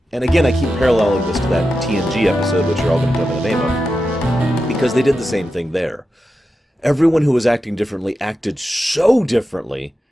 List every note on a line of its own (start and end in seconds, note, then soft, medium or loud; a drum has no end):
0.27 0.78 E2 medium
0.27 0.57 E3 medium
0.27 0.57 E4 medium
0.27 0.57 E5 medium
0.27 high bongo medium
0.27 high conga soft
0.27 long guiro medium
0.46 high conga soft
0.63 0.98 E3 medium
0.63 0.78 G3 medium
0.63 0.98 A3 medium
0.63 0.78 G4 medium
0.63 0.79 B4 medium
0.63 high bongo medium
0.63 high conga medium
0.63 short guiro medium
0.82 1.32 E2 medium
0.82 1.11 E3 medium
0.82 1.11 E4 medium
0.82 1.11 E5 medium
0.82 high conga soft
0.82 short guiro medium
0.99 1.34 E3 medium
0.99 1.33 G3 medium
0.99 high bongo medium
0.99 high conga soft
0.99 long guiro medium
1.17 1.32 G3 medium
1.17 1.32 G4 medium
1.17 1.32 B4 medium
1.17 high conga soft
1.34 1.67 C2 medium
1.34 1.70 D3 medium
1.34 1.70 F#3 medium
1.34 1.50 G3 medium
1.34 1.50 G4 medium
1.34 1.50 B4 medium
1.34 high bongo medium
1.34 low bongo medium
1.34 high conga medium
1.34 short guiro medium
1.53 1.83 E3 medium
1.53 1.83 E4 medium
1.53 1.83 E5 medium
1.53 high conga medium
1.53 short guiro medium
1.71 1.89 C3 medium
1.71 1.89 E3 medium
1.71 high bongo medium
1.71 high conga soft
1.71 long guiro medium
1.89 2.26 E3 medium
1.89 2.19 G3 medium
1.89 2.26 G3 medium
1.89 2.19 G4 medium
1.89 2.20 C5 medium
1.89 high bongo soft
1.89 high conga soft
2.07 high bongo medium
2.07 high conga medium
2.07 short guiro medium
2.24 2.75 G2 medium
2.24 2.54 E3 medium
2.24 2.76 B3 medium
2.24 2.76 D4 loud
2.24 2.55 E4 medium
2.24 2.55 E5 medium
2.24 high bongo soft
2.24 high conga soft
2.24 short guiro medium
2.42 high bongo medium
2.42 high conga soft
2.42 long guiro medium
2.61 2.75 G3 medium
2.61 2.76 G4 medium
2.61 2.76 C5 medium
2.61 high bongo soft
2.61 high conga soft
2.78 3.10 C2 medium
2.78 3.08 E3 medium
2.78 3.08 E4 medium
2.78 3.08 E5 medium
2.78 high bongo medium
2.78 low bongo medium
2.78 high conga medium
2.78 short guiro medium
2.97 high conga medium
2.97 short guiro medium
3.15 3.44 E3 medium
3.15 3.44 E4 medium
3.15 3.44 E5 medium
3.15 high bongo medium
3.15 high conga soft
3.15 long guiro medium
3.33 high conga soft
3.50 3.85 E3 medium
3.50 3.65 A3 medium
3.50 3.84 B3 loud
3.50 3.65 A4 medium
3.50 3.65 C5 medium
3.50 high bongo medium
3.50 high conga medium
3.50 short guiro medium
3.68 4.18 E2 medium
3.68 3.98 E3 medium
3.68 3.98 E4 medium
3.68 3.98 E5 medium
3.68 high conga soft
3.68 short guiro medium
3.86 4.23 E3 medium
3.86 4.23 A3 loud
3.86 high bongo medium
3.86 high conga soft
3.86 long guiro medium
4.04 4.19 A3 medium
4.04 4.19 A4 medium
4.04 4.19 C5 medium
4.04 high conga soft
4.21 4.54 B1 medium
4.21 4.57 E3 medium
4.21 4.56 G3 medium
4.21 4.37 A3 medium
4.21 4.37 A4 medium
4.21 4.37 C5 medium
4.21 high bongo medium
4.21 low bongo medium
4.21 high conga medium
4.21 short guiro medium
4.40 4.70 D#3 medium
4.40 4.70 D#4 medium
4.40 4.70 D#5 medium
4.40 high conga medium
4.40 short guiro medium
4.57 4.77 D#3 medium
4.57 4.77 F#3 medium
4.57 high bongo medium
4.57 high conga soft
4.57 long guiro medium
4.75 5.06 F#3 medium
4.75 5.11 F#3 medium
4.75 5.10 A3 loud
4.75 5.06 F#4 medium
4.75 5.06 B4 medium
4.75 high bongo medium
4.75 high conga soft
4.94 high conga medium
4.94 short guiro medium
5.11 5.45 F#2 medium
5.11 5.42 D#3 medium
5.11 5.67 B3 medium
5.11 5.42 D#4 medium
5.11 5.67 G4 medium
5.11 5.42 D#5 medium
5.11 high conga soft
5.11 short guiro medium
5.29 low bongo loud
5.29 high conga soft
5.29 long guiro medium
5.47 5.65 C2 medium
5.47 5.63 F#3 medium
5.47 5.63 F#4 medium
5.47 5.63 B4 medium
5.47 low bongo medium
5.47 high conga soft
5.65 5.98 B1 medium
5.65 5.96 D#3 medium
5.65 5.96 D#4 medium
5.65 5.96 D#5 medium
5.65 low bongo medium
5.65 high conga medium
5.65 short guiro medium
5.83 low bongo medium
5.83 high conga medium
5.83 short guiro medium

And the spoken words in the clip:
And again, I keep paralleling this to that TNG episode, which you're all going to tell me the name of, because they did the same thing there. Everyone who was acting differently acted so differently,